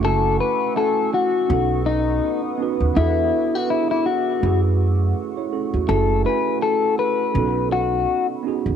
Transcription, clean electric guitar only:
X:1
M:4/4
L:1/16
Q:"Swing 16ths" 1/4=82
K:F#m
V:1 name="Clean electric guitar"
A2 B2 A2 F4 ^D3 z3 | E3 F E E F3 z6 z | A2 B2 A2 B4 F3 z3 |]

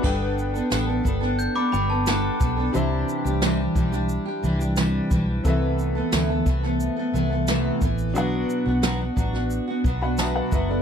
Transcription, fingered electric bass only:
X:1
M:4/4
L:1/16
Q:1/4=89
K:G
V:1 name="Fingered electric bass" clef=bass
G,,,4 A,,,2 G,,,3 z G,,,4 B,,,2 | C,,2 z C,,3 B,,,3 z C,,4 B,,,2 | C,,4 D,,2 C,,3 z C,,4 A,,,2 | B,,,2 z B,,,3 A,,,3 z B,,,4 F,,,2 |]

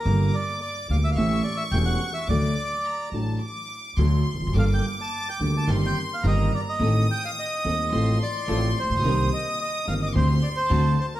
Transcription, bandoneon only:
X:1
M:4/4
L:1/16
Q:1/4=107
K:Gm
V:1 name="Bandoneon"
B2 d2 d2 f =e/2 f/2 e2 d e g ^f2 e | d6 z8 z2 | f g2 a2 g2 a2 g2 f e2 d e- | e2 g f e6 d4 c2- |
c2 e2 e2 f e c2 d c3 c B/2 z/2 |]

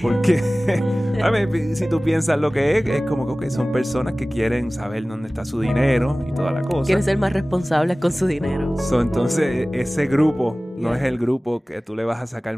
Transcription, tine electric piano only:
X:1
M:4/4
L:1/8
Q:"Swing 16ths" 1/4=86
K:Bdor
V:1 name="Tine electric piano"
[A,,=G,=CB] z [A,,G,CB]3 z3 | [B,,A,Dc] z [B,,A,Dc]3 z3 | [C,B,E^d] z [C,B,Ed]3 z3 | [F,EGA] z [F,EGB]3 z3 |]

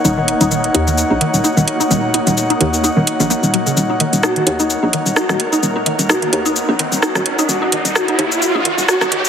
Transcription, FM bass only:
X:1
M:4/4
L:1/16
Q:"Swing 16ths" 1/4=129
K:Ebm
V:1 name="FM bass" clef=bass
E,,,2 z E,,,2 z E,,2 z B,,, z E,,, z E,,, z2 | E,,,2 z E,,,2 z E,,2 z E,,, z B,,, z E,,,2 z | E,,,2 z E,,,2 z E,,2 z B,,, z E,,, z E,,, z2 | E,,,2 z E,,,2 z E,,2 z B,,, z E,,, z E,,, z2 |
E,,,2 z E,,,2 z E,,2 z B,,, z E,,, z E,,, z2 |]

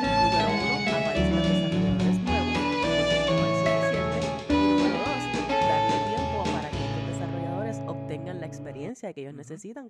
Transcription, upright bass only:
X:1
M:4/4
L:1/8
Q:"Swing" 1/4=216
K:A
V:1 name="Upright bass" clef=bass
A,,,4 E,,,4 | D,,4 A,,,4 | E,,4 B,,,4 | A,,,4 E,,,4 |
E,,4 B,,,4 | A,,,4 E,,,4 | A,,,8- | A,,,8 |]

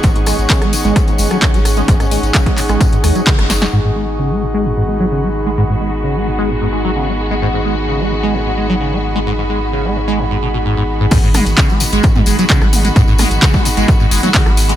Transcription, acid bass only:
X:1
M:4/4
L:1/16
Q:1/4=130
K:G#m
V:1 name="Acid bass" clef=bass
G,, G,, G, z C, G, G,, G, G,, G,, G, F, C, G, z G, | G,, G,, G, z C, G, G,, G, G,, G,, G, F, C, G, z G, | G,, G,, G, z C, G, G,, G, G,, G,, G, F, C, G, z G, | G,, G,, G, z C, G, G,, G, G,, G,, G, F, C, G, z G, |
G,, G,, G, z C, G, G,, G, G,, G,, G, F, C, G, z G, | G,, G,, G, z C, G, G,, G, G,, G,, B,, B,, G,, G,, z G,, | G,, G,, G, z C, G, G,, G, G,, G,, G, F, C, G, z G, | G,, G,, G, z C, G, G,, G, G,, G,, G, F, C, G, z G, |]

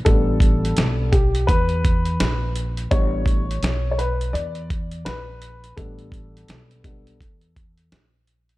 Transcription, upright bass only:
X:1
M:4/4
L:1/8
Q:"Swing 16ths" 1/4=84
K:Amix
V:1 name="Upright bass" clef=bass
A,,,2 B,,,2 E,,2 _B,,,2 | A,,,2 B,,,2 E,,2 _B,,,2 | A,,,2 B,,,2 E,,2 _B,,,2 |]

